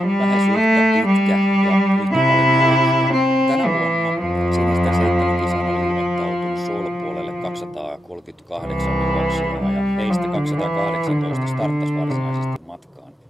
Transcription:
\new Staff \with { instrumentName = "Cello" } { \clef bass \time 4/4 \key f \major \tempo 4 = 58 << { g8 a8 g4 e'4 c'8 e8 | f2. r4 | \key c \major e4 g8 f16 d16 e8 d16 c16 d8 c8 | } \\ { r2 c4 r4 | f,4. r2 r8 | c,4 r2. | } >> }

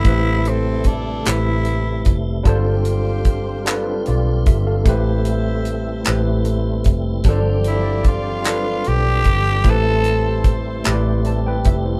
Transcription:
<<
  \new Staff \with { instrumentName = "Horn section" } { \time 6/8 \key a \minor \tempo 4. = 50 <c' e' a'>2~ <c' e' a'>8 r8 | <f' g' c''>2~ <f' g' c''>8 r8 | <a' c'' e''>2~ <a' c'' e''>8 r8 | <f g' d''>2~ <f g' d''>8 r8 |
<g' a' c''>2~ <g' a' c''>8 r8 | }
  \new Staff \with { instrumentName = "Tine electric piano" } { \time 6/8 \key a \minor << { r2. | r2 <f' d''>8 <g' e''>16 <a' f''>16~ | <a' f''>16 r2 r8. | r2. |
r2 <c'' a''>16 <b' g''>16 <g' e''>16 <e' c''>16 | } \\ { <a e' g' b' c''>4. <a e' g' b' c''>4. | <g d' f' a' c''>4. <g d' f' a' b'>4. | <a e' g' b' c''>4. <a e' g' b' c''>4. | <f g d' a' c''>4. <g d' f' a' b'>4. |
<a e' g' b' c''>4. <a e' g' b' d''>4. | } >> }
  \new Staff \with { instrumentName = "Tenor saxophone" } { \time 6/8 \key a \minor e'8 c'8 d'8 e'4 r8 | r2. | r2. | r8 e'8 f'4 g'4 |
a'4 r2 | }
  \new Staff \with { instrumentName = "Tonewheel organ" } { \time 6/8 \key a \minor << { <g a e'>2. | <d' f'>2. | <a e'>2. | <f d'>2. |
<g a e'>2. | } \\ { c2. | c'2.~ | c'2.~ | c'2.~ |
c'2. | } >> }
  \new Staff \with { instrumentName = "Fingered electric bass" } { \clef bass \time 6/8 \key a \minor a,,4. a,,4 f,,8 | g,,2 b,,8 g,,8 | a,,4. a,,4 f,,8 | g,,2 b,,8 g,,8 |
a,,4. a,,4 f,,8 | }
  \new DrumStaff \with { instrumentName = "Drums" } \drummode { \time 6/8 <hh bd>8 hh8 <hh bd>8 <hc hh>8 hh8 <hh bd>8 | <hh bd>8 hh8 <hh bd>8 <hc hh>8 hh8 <hh bd>8 | <hh bd>8 hh8 hh8 <hc hh>8 hh8 <hh bd>8 | <hh bd>8 hh8 <hh bd>8 <hc hh>8 hh8 <hh bd>8 |
<hh bd>8 hh8 <hh bd>8 <hc hh>8 hh8 <hh bd>8 | }
>>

